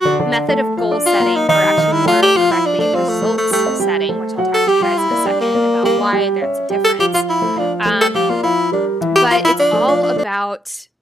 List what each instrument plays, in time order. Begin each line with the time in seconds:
Already playing: tenor saxophone F#4
0.05 grand piano D3 D4 D5
0.19 grand piano D3 D4 D5
0.48 grand piano A3 A4 A5
0.77 grand piano F3 F4 F5
0.91 grand piano D4 D5 D6
1.06 tenor saxophone F4
1.20 grand piano A#3 A#4 A#5
1.36 tenor saxophone D#4
1.48 grand piano D#3 D#4 D#5, tenor saxophone D#4
1.63 grand piano G3 G4 G5
1.77 grand piano D#3 D#4 D#5
1.92 tenor saxophone E4
2.06 grand piano A3 A4 A5, tenor saxophone F4
2.22 tenor saxophone G4
2.35 grand piano F3 F4 F5, tenor saxophone F4
2.50 grand piano F3 F4 F5, tenor saxophone E4
2.66 tenor saxophone D4
2.78 grand piano A3 A4 C5, tenor saxophone D4
2.93 grand piano F3 F4 F5, tenor saxophone C4
3.08 tenor saxophone A3
3.22 grand piano A3 A4 C5
3.38 tenor saxophone A3
3.51 grand piano G3 G4 G5, tenor saxophone A3
3.66 grand piano C4 C5 D#5
3.80 grand piano G3 G4 G5
4.09 grand piano A3 A4 C5
4.38 grand piano F#3 F#4 F#5
4.54 tenor saxophone A4
4.66 grand piano G3 G4 G5, tenor saxophone G4
4.81 grand piano G3 G4 G5, tenor saxophone F4
4.98 tenor saxophone E4
5.10 grand piano A#3 A#4 D5
5.25 grand piano G3 G4 G5, tenor saxophone D4
5.41 tenor saxophone A#3
5.54 grand piano A#3 A#4 D5
5.83 grand piano G3 G4 G5, tenor saxophone A#3
5.98 grand piano A#3 A#4 D5
6.13 grand piano G3 G4 G5
6.41 grand piano C#4 C#5 E5
6.70 grand piano G3 G4 G5
6.85 tenor saxophone A4
6.99 grand piano F3 F4 F5, tenor saxophone G4
7.13 grand piano F3 F4 F5, tenor saxophone F4
7.29 tenor saxophone E4
7.42 grand piano A3 A4 C5
7.56 grand piano F3 F4 F5, tenor saxophone D4
7.85 grand piano A3 A4 C5
8.01 tenor saxophone A4
8.14 grand piano F3 F4 F5, tenor saxophone G4
8.29 grand piano A#3 A#4 D5, tenor saxophone F4
8.43 grand piano F3 F4 F5, tenor saxophone E4
8.72 grand piano G3 G4 A#4, tenor saxophone D4
9.01 grand piano E3 E4 E5
9.16 tenor saxophone G4
9.30 grand piano F3 F4 F5, tenor saxophone F4
9.44 grand piano F3 F4 F5, tenor saxophone E4
9.59 tenor saxophone D4
9.73 grand piano A3 A4 C5
9.87 grand piano F3 F4 F5, tenor saxophone D4
10.03 tenor saxophone D4
10.16 grand piano A3 A4 C5, tenor saxophone D4